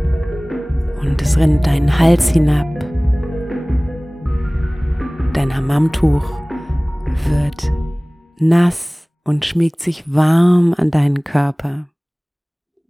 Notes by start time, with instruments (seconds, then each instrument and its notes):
Already playing: tine electric piano D#3 F#3 A#3 F#4 A#4, string section D#3 F#3 A#3 F#4, synth bell A#4
0.05 808-style bass F#1, kick, closed hi-hat
0.13 synth bell A#4, closed hi-hat
0.23 cross-stick
0.32 synth bell G#4, closed hi-hat
0.51 synth bell A#4, finger snap, snare, closed hi-hat
0.69 808-style bass D#1, kick, closed hi-hat
0.88 synth bell A#4, closed hi-hat
1.07 808-style bass D#1, finger snap, kick, snare, closed hi-hat
1.22 tine electric piano D3 F3, synth bell D5
1.26 808-style bass A#1, string section D3 F3 F4, tine electric piano A#3 F4, kick, closed hi-hat
1.30 tine electric piano A#4
1.44 808-style bass A#1, synth bell D#5, closed hi-hat
1.55 808-style bass A#1, kick
1.63 synth bell F5, closed hi-hat
1.73 cross-stick
1.82 808-style bass A#1, kick, closed hi-hat
2.01 synth bell D5, finger snap, snare, closed hi-hat
2.19 808-style bass A#1, synth bell D#5, finger snap, kick, snare, closed hi-hat
2.29 snare
2.36 tine electric piano D3 F3 A#3 F4, synth bell D5, closed hi-hat
2.41 tine electric piano A#4
2.48 closed hi-hat
2.57 synth bell F5, closed hi-hat
2.62 closed hi-hat
2.67 closed hi-hat
2.71 tine electric piano D#3 G#3, closed hi-hat
2.76 string section D#3 G#3 B3 G#4, tine electric piano B3 G#4, synth bell B4, closed hi-hat
2.80 tine electric piano B4
2.94 808-style bass G#1, closed hi-hat
2.99 closed hi-hat
3.04 808-style bass G#1, kick, closed hi-hat
3.09 closed hi-hat
3.13 synth bell B4, closed hi-hat
3.23 cross-stick
3.32 synth bell A#4, open hi-hat
3.51 synth bell B4, finger snap, snare, closed hi-hat
3.69 808-style bass G#1, kick, snare, closed hi-hat
3.79 closed hi-hat
3.88 synth bell B4
4.22 tine electric piano D#3 A#3, closed hi-hat
4.26 808-style bass D#1, string section D#3 F#3 A#3 F#4, tine electric piano F#4, synth bell D#6, kick, downlifter
4.30 tine electric piano A#4
4.44 808-style bass D#1, synth bell F6, closed hi-hat
4.54 808-style bass D#1, kick
4.63 synth bell F#6, closed hi-hat
4.82 808-style bass D#1, kick, closed hi-hat
5.01 synth bell D6, finger snap, snare, closed hi-hat
5.19 808-style bass F#1, synth bell D#6, finger snap, kick, snare, closed hi-hat
5.29 snare
5.38 synth bell D6, closed hi-hat
5.48 closed hi-hat
5.57 synth bell D#6, closed hi-hat
5.62 closed hi-hat
5.67 closed hi-hat
5.71 closed hi-hat
5.76 synth bell A#5, closed hi-hat
5.94 808-style bass D#1, closed hi-hat
6.04 808-style bass F#1, kick, closed hi-hat
6.13 synth bell A#5, closed hi-hat
6.23 cross-stick
6.32 synth bell G#5, closed hi-hat
6.50 synth bell A#5, finger snap, snare, closed hi-hat
6.69 808-style bass D#1, kick, closed hi-hat
6.88 synth bell A#5, closed hi-hat
7.07 808-style bass D#1, finger snap, kick, snare, closed hi-hat
7.26 808-style bass D#1, string section D#3 F#3 A#3 F#4, tine electric piano D#3 A#3 F#4 A#4, synth bell A#5, kick, snare
7.63 808-style bass D#1, tine electric piano D#3 A#3 F#4 A#4, synth bell A#5, kick, crash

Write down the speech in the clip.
Und es rinnt deinen Hals hinab. Dein Hammamtuch wird nass und schmiegt sich warm an deinen Körper.